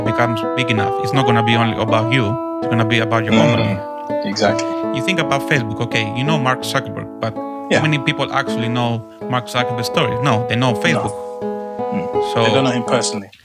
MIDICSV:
0, 0, Header, 1, 2, 480
1, 0, Start_track
1, 0, Tempo, 732601
1, 38, Time_signature, 12, 3, 24, 8
1, 8636, End_track
2, 0, Start_track
2, 0, Title_t, "Steel-string acoustic guitar"
2, 0, Program_c, 0, 25
2, 38, Note_on_c, 0, 40, 65
2, 38, Note_on_c, 0, 64, 76
2, 280, Note_on_c, 0, 59, 40
2, 468, Note_off_c, 0, 40, 0
2, 504, Note_off_c, 0, 64, 0
2, 507, Note_on_c, 0, 67, 79
2, 747, Note_off_c, 0, 67, 0
2, 750, Note_on_c, 0, 68, 81
2, 757, Note_on_c, 0, 40, 67
2, 998, Note_on_c, 0, 64, 45
2, 1103, Note_off_c, 0, 68, 0
2, 1103, Note_on_c, 0, 66, 81
2, 1187, Note_off_c, 0, 40, 0
2, 1229, Note_off_c, 0, 66, 0
2, 1232, Note_off_c, 0, 64, 0
2, 1232, Note_on_c, 0, 64, 74
2, 1468, Note_on_c, 0, 40, 62
2, 1710, Note_off_c, 0, 59, 0
2, 1717, Note_on_c, 0, 59, 44
2, 1901, Note_off_c, 0, 40, 0
2, 1946, Note_off_c, 0, 59, 0
2, 1954, Note_on_c, 0, 59, 45
2, 2175, Note_on_c, 0, 40, 64
2, 2201, Note_on_c, 0, 62, 82
2, 2614, Note_off_c, 0, 40, 0
2, 2669, Note_off_c, 0, 64, 0
2, 2675, Note_off_c, 0, 62, 0
2, 2684, Note_on_c, 0, 62, 72
2, 2882, Note_off_c, 0, 59, 0
2, 2916, Note_off_c, 0, 62, 0
2, 2920, Note_on_c, 0, 45, 68
2, 2939, Note_on_c, 0, 64, 67
2, 3165, Note_on_c, 0, 57, 43
2, 3346, Note_off_c, 0, 45, 0
2, 3408, Note_on_c, 0, 61, 47
2, 3639, Note_on_c, 0, 45, 70
2, 3864, Note_off_c, 0, 61, 0
2, 3872, Note_on_c, 0, 61, 50
2, 4065, Note_off_c, 0, 45, 0
2, 4096, Note_off_c, 0, 57, 0
2, 4103, Note_on_c, 0, 57, 42
2, 4337, Note_on_c, 0, 45, 63
2, 4775, Note_off_c, 0, 45, 0
2, 4813, Note_off_c, 0, 61, 0
2, 4821, Note_on_c, 0, 61, 48
2, 4843, Note_off_c, 0, 64, 0
2, 5066, Note_on_c, 0, 45, 68
2, 5070, Note_on_c, 0, 64, 49
2, 5499, Note_off_c, 0, 45, 0
2, 5543, Note_off_c, 0, 57, 0
2, 5551, Note_on_c, 0, 57, 40
2, 5756, Note_off_c, 0, 61, 0
2, 5761, Note_off_c, 0, 57, 0
2, 5784, Note_on_c, 0, 40, 69
2, 6036, Note_on_c, 0, 56, 52
2, 6219, Note_off_c, 0, 40, 0
2, 6282, Note_on_c, 0, 59, 59
2, 6512, Note_on_c, 0, 40, 64
2, 6513, Note_off_c, 0, 64, 0
2, 6516, Note_on_c, 0, 71, 54
2, 6749, Note_off_c, 0, 59, 0
2, 6757, Note_on_c, 0, 59, 53
2, 6944, Note_off_c, 0, 40, 0
2, 6988, Note_off_c, 0, 56, 0
2, 6996, Note_on_c, 0, 56, 46
2, 7237, Note_on_c, 0, 40, 66
2, 7471, Note_off_c, 0, 56, 0
2, 7479, Note_on_c, 0, 56, 50
2, 7668, Note_off_c, 0, 40, 0
2, 7715, Note_off_c, 0, 59, 0
2, 7723, Note_on_c, 0, 59, 49
2, 7950, Note_on_c, 0, 40, 64
2, 7955, Note_off_c, 0, 71, 0
2, 7960, Note_on_c, 0, 68, 54
2, 8186, Note_off_c, 0, 59, 0
2, 8194, Note_on_c, 0, 59, 51
2, 8385, Note_off_c, 0, 40, 0
2, 8421, Note_off_c, 0, 56, 0
2, 8429, Note_on_c, 0, 56, 47
2, 8636, Note_off_c, 0, 56, 0
2, 8636, Note_off_c, 0, 59, 0
2, 8636, Note_off_c, 0, 68, 0
2, 8636, End_track
0, 0, End_of_file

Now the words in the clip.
becomes big enough, it's not going to be only about you. It's going to be about your mm-hmm. company. Exactly. You think about Facebook. Okay, you know Mark Zuckerberg, but Yeah. how many people actually know Mark Zuckerberg's story? No, they know Facebook. Mm. So they don't know him personally.